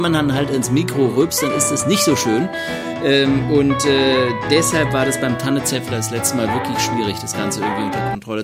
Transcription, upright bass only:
\new Staff \with { instrumentName = "Upright bass" } { \clef bass \time 4/4 \key e \mixolydian \tempo 4 = 206 e,,2 b,,2 | e,4 gis,4 gis,4 fis,4 | e,4 d,4 cis,4 b,,4 | e,,4 fis,,4 gis,,4 a,,4 |
b,,4 r4 d,4 e,8 r8 | a,4 fis,4 g,4 a,4 | e,4 d,4 cis,4 b,,4 | }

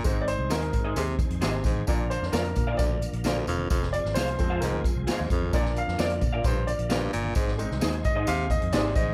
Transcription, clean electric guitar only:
\new Staff \with { instrumentName = "Clean electric guitar" } { \time 4/4 \key bes \mixolydian \tempo 4 = 131 r4 <ees' aes' c'' ees''>16 r8 <ees' aes' c'' ees''>16 r4 <ees' aes' c'' ees''>16 r8. | r4 <f' bes' d'' f''>16 r8 <f' bes' d'' f''>16 r4 <f' bes' d'' f''>16 r8. | r4 <f' aes' c'' f''>16 r8 <f' aes' c'' f''>16 r4 <f' aes' c'' f''>16 r8. | r4 <f' bes' d'' f''>16 r8 <f' bes' d'' f''>16 r4 <f' bes' d'' f''>16 r8. |
r4 <ees' aes' c'' ees''>16 r8 <ees' aes' c'' ees''>16 r4 <ees' aes' c'' ees''>16 r8. | }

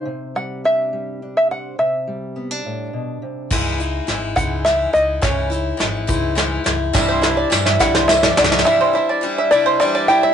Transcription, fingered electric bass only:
\new Staff \with { instrumentName = "Fingered electric bass" } { \clef bass \time 6/8 \key cis \minor \tempo 4. = 70 r2. | r2. | cis,4 gis,,8 cis,4 cis,8 | cis,4 gis,,8 cis,4 cis,8 |
c,4 g,8 c,4 c,8 | r2. | }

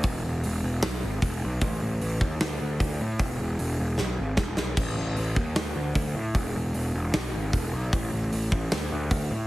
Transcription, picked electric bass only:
\new Staff \with { instrumentName = "Picked electric bass" } { \clef bass \time 4/4 \key e \major \tempo 4 = 152 e,,8 e,,8 e,,8 e,,8 b,,8 gis,,8 e,,8 b,,8 | a,,8 a,,8 a,,8 dis,8 d,8 d,8 d,8 a,8 | e,,8 e,,8 e,,8 e,,8 b,,8 gis,,8 e,,8 b,,8 | a,,8 a,,8 a,,8 dis,8 d,8 d,8 d,8 a,8 |
e,,8 e,,8 e,,8 e,,8 b,,8 gis,,8 e,,8 b,,8 | a,,8 a,,8 a,,8 a,,8 d,8 d,8 d,8 a,8 | }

